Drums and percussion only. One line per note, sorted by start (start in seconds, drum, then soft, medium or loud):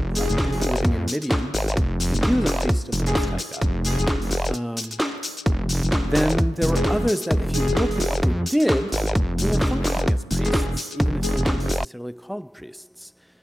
0.15 open hi-hat loud
0.15 shaker medium
0.29 closed hi-hat medium
0.29 shaker soft
0.38 kick loud
0.38 snare loud
0.38 closed hi-hat medium
0.38 shaker soft
0.52 open hi-hat medium
0.61 open hi-hat loud
0.61 shaker medium
0.76 closed hi-hat medium
0.76 shaker soft
0.85 kick loud
0.85 closed hi-hat medium
0.85 shaker soft
1.08 open hi-hat loud
1.08 shaker medium
1.15 closed hi-hat medium
1.22 closed hi-hat medium
1.22 shaker soft
1.31 kick loud
1.31 snare loud
1.31 closed hi-hat medium
1.31 shaker soft
1.54 open hi-hat loud
1.54 shaker medium
1.68 closed hi-hat medium
1.68 shaker soft
1.77 kick loud
1.77 closed hi-hat medium
1.77 shaker soft
2.00 open hi-hat loud
2.00 shaker medium
2.14 closed hi-hat medium
2.14 shaker soft
2.23 kick loud
2.23 snare loud
2.23 closed hi-hat medium
2.23 shaker soft
2.46 snare medium
2.46 open hi-hat loud
2.46 shaker medium
2.60 closed hi-hat medium
2.60 shaker soft
2.69 kick loud
2.69 closed hi-hat medium
2.69 shaker soft
2.92 open hi-hat loud
2.92 shaker medium
2.99 closed hi-hat medium
3.06 closed hi-hat medium
3.06 shaker soft
3.15 kick loud
3.15 snare loud
3.15 closed hi-hat medium
3.15 shaker soft
3.39 open hi-hat loud
3.39 shaker medium
3.53 closed hi-hat medium
3.53 shaker soft
3.61 kick loud
3.61 closed hi-hat medium
3.61 shaker soft
3.85 open hi-hat loud
3.85 shaker medium
3.99 closed hi-hat medium
3.99 shaker soft
4.07 kick loud
4.07 snare loud
4.07 closed hi-hat medium
4.07 shaker soft
4.22 open hi-hat medium
4.31 open hi-hat loud
4.31 shaker medium
4.45 closed hi-hat medium
4.45 shaker soft
4.54 closed hi-hat medium
4.54 shaker soft
4.77 open hi-hat loud
4.77 shaker medium
4.84 closed hi-hat medium
4.91 closed hi-hat medium
4.91 shaker soft
5.00 snare loud
5.00 closed hi-hat medium
5.00 shaker soft
5.23 open hi-hat loud
5.23 shaker medium
5.37 closed hi-hat medium
5.37 shaker soft
5.46 kick loud
5.46 closed hi-hat medium
5.46 shaker soft
5.69 open hi-hat loud
5.69 shaker medium
5.83 closed hi-hat medium
5.83 shaker soft
5.92 kick loud
5.92 snare loud
5.92 closed hi-hat medium
5.92 shaker soft
6.15 snare medium
6.15 open hi-hat loud
6.15 shaker medium
6.29 closed hi-hat medium
6.29 shaker soft
6.38 kick loud
6.38 closed hi-hat medium
6.38 shaker soft
6.62 open hi-hat loud
6.62 shaker medium
6.69 closed hi-hat medium
6.76 closed hi-hat medium
6.76 shaker soft
6.84 kick loud
6.84 snare loud
6.84 closed hi-hat medium
6.84 shaker soft
7.08 open hi-hat loud
7.08 shaker medium
7.22 closed hi-hat medium
7.22 shaker soft
7.31 kick loud
7.31 closed hi-hat medium
7.31 shaker soft
7.54 open hi-hat loud
7.54 shaker medium
7.68 closed hi-hat medium
7.68 shaker soft
7.77 kick loud
7.77 snare loud
7.77 closed hi-hat medium
7.77 shaker soft
7.91 open hi-hat medium
8.00 open hi-hat loud
8.00 shaker medium
8.14 closed hi-hat medium
8.14 shaker soft
8.23 kick loud
8.23 closed hi-hat medium
8.23 shaker soft
8.46 open hi-hat loud
8.46 shaker medium
8.53 closed hi-hat medium
8.60 closed hi-hat medium
8.60 shaker soft
8.69 kick loud
8.69 snare loud
8.69 closed hi-hat medium
8.69 shaker soft
8.92 open hi-hat loud
8.92 shaker medium
9.06 closed hi-hat medium
9.06 shaker soft
9.15 kick loud
9.15 closed hi-hat medium
9.15 shaker soft
9.38 open hi-hat loud
9.38 shaker medium
9.52 closed hi-hat medium
9.52 shaker soft
9.61 kick loud
9.61 snare loud
9.61 closed hi-hat medium
9.61 shaker soft
9.84 snare medium
9.84 open hi-hat loud
9.84 shaker medium
9.99 closed hi-hat medium
9.99 shaker soft
10.08 kick loud
10.08 closed hi-hat medium
10.08 shaker soft
10.31 open hi-hat loud
10.31 shaker medium
10.38 closed hi-hat medium
10.45 closed hi-hat medium
10.45 shaker soft
10.54 kick loud
10.54 snare loud
10.54 closed hi-hat medium
10.54 shaker soft
10.77 open hi-hat loud
10.77 shaker medium
10.91 closed hi-hat soft
10.91 shaker soft
11.00 kick loud
11.00 closed hi-hat medium
11.00 shaker soft
11.23 open hi-hat loud
11.23 shaker medium
11.37 closed hi-hat soft
11.37 shaker soft
11.46 kick loud
11.46 snare loud
11.46 closed hi-hat medium
11.46 shaker soft
11.60 open hi-hat medium
11.69 open hi-hat loud
11.69 shaker medium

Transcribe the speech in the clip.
uh, living in Midian, and he was a priest of the Most High God. Um, then there were others that, if you look at what they did, they were functioning as priests, even if they weren't necessarily called priests.